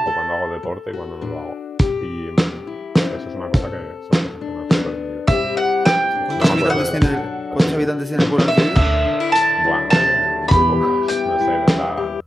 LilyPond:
<<
  \new Staff \with { instrumentName = "Mandolin" } { \time 3/4 \key d \mixolydian \tempo 4 = 103 a''2~ a''8 r8 | r2. | r2. | e''8 fis''8 g''4 e''8 fis''8~ |
fis''2 r8 e''8 | e''4 a''4 a''4 | b''4 g''4. r8 | }
  \new Staff \with { instrumentName = "Steel-string acoustic guitar" } { \time 3/4 \key d \mixolydian << { a'4. fis'8 d'4 | g'4. e'8 c'4 | a'4. d'8 b4 | <g c' e' g'>4. d'16 e'4~ e'16 |
<fis d' fis' a'>4. fis'8 d'4 | a'8 d'16 e'16 d'8 e'4. | <g b e' g'>8 e'8 b8 e'4 g'8 | } \\ { d4 fis4 a,4 | c4 g4 g,4 | b,4 g4 b,4 | c4 g4 b,8 c8 |
d4 fis4 a,4 | d4. fis8 c8 d8 | e4. g4. | } >> }
  \new Staff \with { instrumentName = "Upright bass" } { \clef bass \time 3/4 \key d \mixolydian r2. | r2. | r2. | r2. |
r2. | d,8 r2 r8 | e,8 r2 r8 | }
  \new DrumStaff \with { instrumentName = "Drums" } \drummode { \time 3/4 r4 r4 r4 | <hh bd>4 <hh sn>4 <hh sn>4 | <hh bd>4 <hh sn>4 <hh sn>4 | <hh bd>4 <hh sn>4 <hh sn>4 |
<hh bd>4 <hh sn>4 \tuplet 3/2 { sn8 sn8 sn8 } | <cymc bd>4 hh4 <hh sn>4 | <hh bd>4 hh4 <hh sn>4 | }
>>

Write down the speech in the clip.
o cuando hago deporte y cuando no lo hago. Y mm, eso es una cosa que son cosas que me han sorprendido. ¿Cuántos, habitantes, tiene el, ¿cuántos habitantes tiene el pueblo en el que vives? Bueno, muy pocos. No sé, tendrá